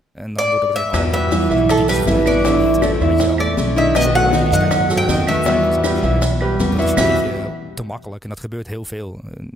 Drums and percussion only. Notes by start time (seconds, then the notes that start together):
0.94 high bongo, claves, maracas
1.13 high bongo
1.32 high bongo, maracas
1.51 high bongo, maracas
1.69 high bongo, claves, maracas
1.88 high bongo, maracas
2.07 high bongo, low bongo, maracas
2.26 claves, maracas
2.45 high bongo, maracas
2.63 high bongo
2.82 high bongo, claves, maracas
3.01 high bongo, maracas
3.20 high bongo, maracas
3.38 high bongo, claves
3.57 high bongo, low bongo, maracas
3.77 maracas
3.95 high bongo, claves, maracas
4.14 high bongo
4.33 high bongo, maracas
4.52 high bongo, maracas
4.71 high bongo, claves, maracas
4.90 high bongo, maracas
5.09 high bongo, low bongo, maracas
5.27 claves, maracas
5.46 high bongo, maracas
5.65 high bongo
5.84 high bongo, claves, maracas
6.03 high bongo, maracas
6.22 high bongo, maracas
6.41 high bongo, claves
6.60 high bongo, low bongo, maracas
6.79 maracas
6.97 low bongo, claves, maracas